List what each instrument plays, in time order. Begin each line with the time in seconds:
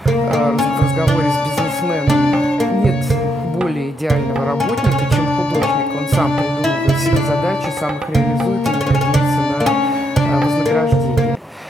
0.06 oud A#3, violin A#4, darbuka dum
0.31 oud A#3, darbuka tek
0.59 oud C#4, violin C#5
0.64 violin D5
0.70 violin C#5
0.81 darbuka dum
0.95 darbuka ka
1.07 oud D4, violin D5, darbuka dum
1.56 oud C#4, violin C#5, darbuka tek
1.83 violin C#5
1.95 darbuka ka
2.07 oud D4, violin D5, darbuka dum
2.33 violin C#5, darbuka tek
2.58 oud A#3, violin A#4
2.84 violin C#5, darbuka dum
2.97 darbuka ka
3.10 oud A#3, violin A#4, darbuka dum
3.61 darbuka tek
3.98 darbuka ka
4.10 oud A#3, violin A#4, darbuka dum
4.36 violin A#4, darbuka tek
4.60 oud C#4, violin C#5
4.68 oud C#4, violin A#4
4.77 oud C#4, violin C#5
4.84 oud C#4, darbuka dum
4.92 oud C#4
4.98 oud C#4, darbuka ka
5.11 oud D4, violin D5, darbuka dum
5.54 oud A#3
5.62 oud C#4, violin C#5, darbuka tek
5.88 violin C#5
6.00 darbuka ka
6.12 oud D4, violin D5, darbuka dum
6.25 darbuka ka
6.38 darbuka tek
6.50 darbuka ka
6.64 oud E4, violin E5
6.88 oud E4, violin E5, darbuka dum
7.01 darbuka ka
7.06 oud E4
7.13 oud D4, violin D5, darbuka dum
7.39 darbuka ka
7.64 violin C#5, darbuka tek
7.77 darbuka ka
7.89 darbuka tek
8.02 darbuka ka
8.15 oud A#3, violin A#4, darbuka dum
8.38 violin A#4, darbuka tek
8.64 oud C#4, violin C#5
8.74 oud C#4
8.81 oud C#4
8.87 oud C#4, darbuka dum
8.95 oud C#4
9.01 oud C#4, darbuka ka
9.14 oud D4, violin D5, darbuka dum
9.60 oud A#3
9.65 oud C#4, violin C#5, darbuka tek
9.92 violin C#5
10.05 darbuka ka
10.16 oud D4, violin D5, darbuka dum
10.25 violin E5
10.32 violin D5
10.42 darbuka tek
10.66 oud A#3, violin A#4
10.92 darbuka dum
11.05 darbuka ka
11.17 oud A#3, violin A#4, darbuka dum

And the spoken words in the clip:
э, в разговоре с бизнесменом, нет более идеального работника, чем художник. Он сам придумывает себе задачи, сам их реализует и не надеется на вознаграждение.